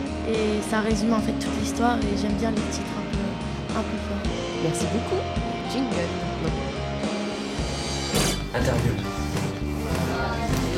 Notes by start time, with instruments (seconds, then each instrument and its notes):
Already playing: overdriven electric guitar D#2 A#2 D#3 G#3 A#3 D#4
0.06 fingered electric bass D#1, soft synth lead D#4, ride
0.32 fingered electric bass D#1, overdriven electric guitar D#3 G#3 A#3, soft synth lead F4, snare, ride
0.36 overdriven electric guitar D#4
0.60 fingered electric bass A#1, overdriven electric guitar D#3 G#3 A#3 D#4, soft synth lead D#4, ride
0.86 overdriven electric guitar D#2 A#2 D#3, soft synth lead C#4
0.91 fingered electric bass A#1, overdriven electric guitar G#3 A#3 D#4, kick, ride
1.18 fingered electric bass C#2, ride
1.45 fingered electric bass D#1, overdriven electric guitar D#3 G#3 A#3 D#4, snare, ride
1.75 fingered electric bass D#1, ride
2.01 fingered electric bass D#1, overdriven electric guitar D#2 A#2 D#3 G#3 A#3 D#4, kick, ride
2.30 fingered electric bass D#1, kick, ride
2.57 fingered electric bass D#1, overdriven electric guitar D#3 G#3 A#3, snare, ride
2.61 overdriven electric guitar D#4
2.84 fingered electric bass A#1, overdriven electric guitar D#3 G#3 A#3 D#4, ride
3.13 fingered electric bass A#1, overdriven electric guitar D#2 A#2 D#3 G#3 A#3 D#4, kick, ride
3.41 fingered electric bass C#2, ride
3.68 fingered electric bass D#1, overdriven electric guitar D#3 G#3 A#3 D#4, snare, ride
3.97 fingered electric bass D#1, ride
4.23 fingered electric bass A#1, overdriven electric guitar A#2 F3 A#3 C4 F4, soft synth lead C5, kick, crash
4.52 fingered electric bass A#1, overdriven electric guitar A#3 C4 F4, soft synth lead A#4, crash
4.78 fingered electric bass F2, overdriven electric guitar F3 A#3 C4, soft synth lead D#5, snare, crash
4.83 overdriven electric guitar F4
5.07 fingered electric bass F1, overdriven electric guitar A#3 C4 F4, crash
5.34 fingered electric bass A#1, overdriven electric guitar A#2 F3 A#3 C4 F4, soft synth lead F5, kick, crash
5.61 fingered electric bass A#1, overdriven electric guitar A#3 C4 F4, soft synth lead G5, crash
5.89 fingered electric bass F1, overdriven electric guitar F3 A#3 C4 F4, snare, crash
5.94 soft synth lead F5
6.17 fingered electric bass C2, overdriven electric guitar A#3 C4 F4, crash
6.45 fingered electric bass C#2, overdriven electric guitar C#3 G#3 C#4 F4 G#4, kick, crash
6.49 soft synth lead C#5
6.62 snare
6.72 fingered electric bass C#2, overdriven electric guitar C#4 F4 G#4, soft synth lead D#5, crash
7.00 fingered electric bass G#2, overdriven electric guitar G#3 C#4 F4 G#4, snare, crash
7.27 overdriven electric guitar C#4 F4 G#4
7.31 fingered electric bass G#1, crash
7.55 fingered electric bass C#2, overdriven electric guitar C#3 G#3 C#4 F4 G#4, kick, crash
7.85 fingered electric bass C#2, overdriven electric guitar C#4 F4 G#4, crash
8.12 fingered electric bass G#1, overdriven electric guitar G#3 C#4 F4 G#4, snare, crash